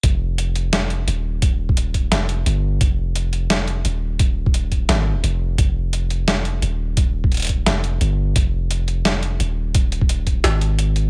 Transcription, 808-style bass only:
X:1
M:4/4
L:1/8
Q:"Swing 16ths" 1/4=173
K:Fm
V:1 name="808-style bass" clef=bass
F,,,6 E,,,2- | E,,,4 F,,,2 G,,,2 | F,,,6 E,,,2- | E,,,4 A,,,2 F,,,2 |
F,,,6 E,,,2- | E,,,4 F,,,2 G,,,2 | F,,,6 E,,,2- | E,,,4 A,,,4 |]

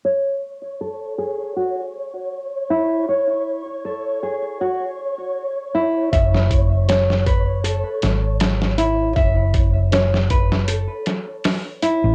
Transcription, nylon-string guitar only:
X:1
M:4/4
L:1/8
Q:"Swing 16ths" 1/4=79
K:F#m
V:1 name="Nylon-string guitar"
c z A G F z2 E | c z A G F z2 E | e z c B A z2 E | e z c B A z2 E |]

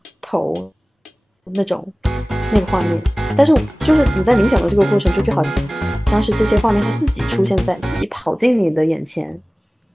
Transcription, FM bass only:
X:1
M:4/4
L:1/16
Q:1/4=120
K:G#dor
V:1 name="FM bass" clef=bass
z16 | G,,,2 G,,,2 z G,,, G,,2 z G,,, G,,2 G,, z C,, B,,, | C,,2 C,,2 z C,, C,2 z C,, C,2 C, z E,, G,,, | A,,,2 A,,,2 z A,,, A,,2 z A,,, A,,2 A,, z A,,, G,,, |]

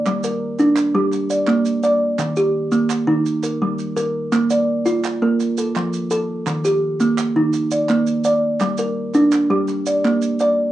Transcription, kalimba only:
X:1
M:12/8
L:1/8
Q:3/8=112
K:Bb
V:1 name="Kalimba"
z B3 z G2 d3 z2 | z G3 z E2 B3 z2 | z d3 z B2 A3 z2 | z G3 z E2 d3 z2 |
z B3 z G2 d3 z2 |]
V:2 name="Kalimba"
G,2 z D2 G, z2 B,2 d2 | E,2 z B,2 E, z2 G,2 B2 | B,2 z F2 B, z2 F,2 A2 | E,2 z B,2 E, z2 B,2 d2 |
G,2 z D2 G, z2 B,2 d2 |]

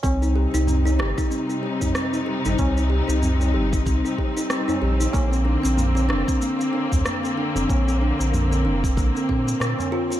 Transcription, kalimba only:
X:1
M:4/4
L:1/16
Q:"Swing 16ths" 1/4=94
K:Cm
V:1 name="Kalimba"
C E G E C E G E C E G E C E G E | C E G E C E G E C E G E C E G E | B, C D C B, C D C B, C D C B, C D C | B, C D C B, C D C B, C C C B C F F |]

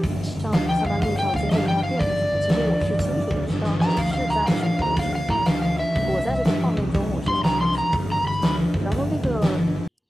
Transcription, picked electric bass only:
X:1
M:4/4
L:1/8
Q:"Swing" 1/4=122
K:Ddor
V:1 name="Picked electric bass" clef=bass
G,,, G,,, D,, G,,, G,,, D,, G,,,2 | G,,, G,,, D,, G,,, G,,, D,, G,,,2 | D,, D,, A,, D,, D,, A,, D,,2 | C,, C,, G,, C,, C,, G,, C,,2 |
G,,, G,,, D,, G,,, G,,, D,, G,,,2 |]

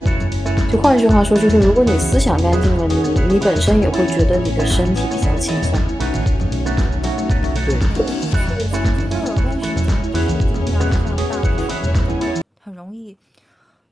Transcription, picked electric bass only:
X:1
M:4/4
L:1/16
Q:"Swing 16ths" 1/4=116
K:E
V:1 name="Picked electric bass" clef=bass
F,,, F,, F,,,4 z4 z E,,, z2 E,, C,, | E,,, E,, E,,,4 z4 z E,,,2 z3 | A,,, A,, A,,,4 z4 z E,,, z2 B,,, A,,, | B,,, F,,, B,,,4 z2 B,,,4 z4 |
F,,, F,, F,,,4 z4 z E,,, z2 E,, C,, | E,,, E,, E,,,4 z4 z E,,,2 z3 |]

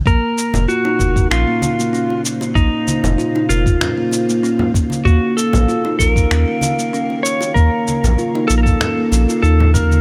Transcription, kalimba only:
X:1
M:4/4
L:1/16
Q:"Swing 16ths" 1/4=96
K:Bbm
V:1 name="Kalimba"
B, z3 F E B2 D B, z B, D4 | B, z3 F E B2 D B, z B, D4 | B, z3 F E B2 D B, z B, D4 | B, z3 F E B2 D B, z F E F, B, z |]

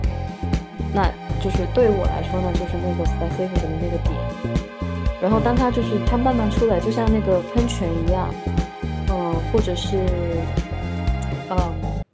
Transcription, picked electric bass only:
X:1
M:4/4
L:1/16
Q:1/4=120
K:Fdor
V:1 name="Picked electric bass" clef=bass
F,,,2 z F,, z2 E,,2 z2 A,,,2 A,,,2 G,,,2 | F,,,2 F,,,2 z F,,, F,,2 C,,2 z2 F,,,2 A,,,2 | B,,,2 z B,, z2 F,,2 z2 B,,,2 z B,,, B,,2 | B,,,2 B,,,2 z B,,, B,,2 D,,2 z2 B,,,2 G,,,2 |
F,,,2 z F,, z2 E,,2 z2 A,,,2 A,,,2 G,,,2 | F,,,2 F,,,2 z F,,, F,,2 C,,2 z2 F,,,2 A,,,2 |]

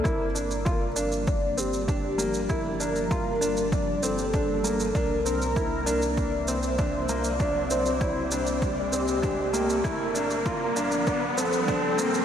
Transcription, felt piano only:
X:1
M:4/4
L:1/8
Q:1/4=98
K:Gdor
V:1 name="Felt piano"
E D F D2 C D B, | E D F D2 C D B, | D C E D2 C D B, | D C E D2 C D B, |
E D F D2 C D B, |]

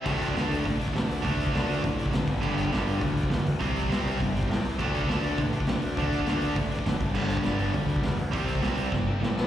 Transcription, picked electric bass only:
X:1
M:4/4
L:1/8
Q:1/4=203
K:G
V:1 name="Picked electric bass" clef=bass
D,,2 D,, D,, A,,,2 C, D,, | D,,2 D,, D,, A,,,2 C, G,,, | G,,,2 G,,, G,,, D,,2 E,, D,, | C,,2 C,, C,, G,,,2 A,, C,, |
D,,2 D,, D,, A,,,2 C, D,, | D,,2 D,, D,, A,,,2 F,,, G,,, | G,,,2 G,,, G,,, D,,2 E,, D,, | C,,2 C,, C,, G,,,2 A,, _B,,, |]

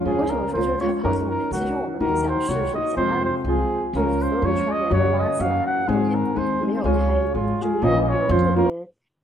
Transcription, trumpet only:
X:1
M:2/4
L:1/16
Q:"Swing" 1/4=124
K:Db
V:1 name="Trumpet"
A2 B2 c2 d2 | B2 B2 G3 z | B2 c2 d2 e2 | c2 c2 A3 z |
B2 c2 d2 e2 | d2 e2 f2 g2 | A2 B2 c2 z c | d4 F2 A2 |
[K:Bbm] e3/2 e/2 d2 c2 B2 |]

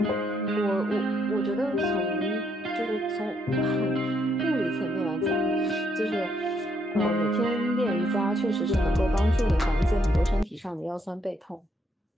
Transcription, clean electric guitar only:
X:1
M:4/4
L:1/8
Q:1/4=138
K:Eb
V:1 name="Clean electric guitar"
A,2 A,2 C4 | E2 E2 F4 | C2 C2 E4 | E2 E2 F4 |
A,2 A,2 C4 | E2 E2 F4 |]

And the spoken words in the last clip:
我我我觉得从就是从物理层面来讲， 就是就是呃，每天练瑜伽确实是能够帮助你缓解很多身体上的腰酸背痛，